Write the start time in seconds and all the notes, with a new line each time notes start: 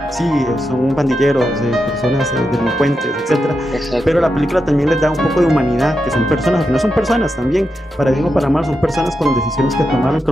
Already playing: C#2 C#3 C#4 F4 G#4 C5 F5
0.00 D#5 G#5
0.15 F5 A#5
0.31 F5 C6
0.46 C#3 F3 G#3
1.11 C5
1.40 A#2 D3 G#3 D5
1.73 D#5
2.04 D5
2.20 C5
2.35 D#3 F#3 A#3 A#4
2.59 C#5
2.66 C5
2.98 C5
3.14 A#4
3.29 C#3 F3 B3 G#4
4.23 F#3 A#3 C#4
4.87 C5
5.18 D#3 G3 C#4 C#5
5.50 F5
5.81 D#5
5.97 C#5
6.11 G#2 D#3 C4 C5
6.36 F5
6.44 D#5
6.74 D#5
6.91 C#5
7.07 C5
7.99 C#3 F3 G#3
8.63 F5
8.87 A#5
8.94 G#5
9.25 C6
9.57 C#3 F3 G#3 A#5
9.73 G#5
9.88 F#3 A#3 C#4 F#5